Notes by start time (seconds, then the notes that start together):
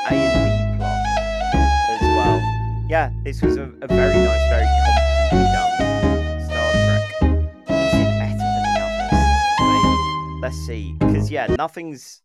0.10 C#2 C#3 E3 G#3 C#4 E4 E5
0.34 G#1 C#3 E3 G#3 C#4 E4
0.82 F#5
1.05 G#5
1.17 E5
1.41 F#5
1.52 C#2 C#3 E3 G#3 C#4 E4 G#5
1.99 D#2 D#3 A3 D#4 F#4 A5
2.24 A1 D#3 A3 D#4 F#4
3.42 D#2 D#3 A3 D#4 F#4
3.89 F#1 C#3 F#3 A3 C#4 F#4 E5
4.14 C#2 C#3 F#3 A3 C#4 F#4
4.62 F#5
4.85 G#5
4.97 E5
5.31 F#1 C#3 F#3 A3 C#4 F#4 F#5
5.78 G#1 C#3 G#3 C#4 D#4 G#4 D#5
6.02 D#2 C#3 G#3 C#4 D#4 G#4
6.50 D#5
6.74 G#1
7.21 D#2 D#3 G#3 C4 D#4 G#4
7.69 C#2 C#3 E3 G#3 C#4 E4 E5
7.92 G#1 C#3 E3 G#3 C#4 E4
8.40 F#5
8.64 G#5
8.75 E5
9.00 F#5
9.11 C#2 C#3 E3 G#3 C#4 E4 G#5
9.58 G#1 D#3 G#3 C4 D#4 G#4 C6
9.83 D#2 D#3 G#3 C4 D#4 G#4
11.00 G#1 D#3 G#3 C4 D#4 G#4
11.48 D#2 D#3 A3 D#4 F#4 D#5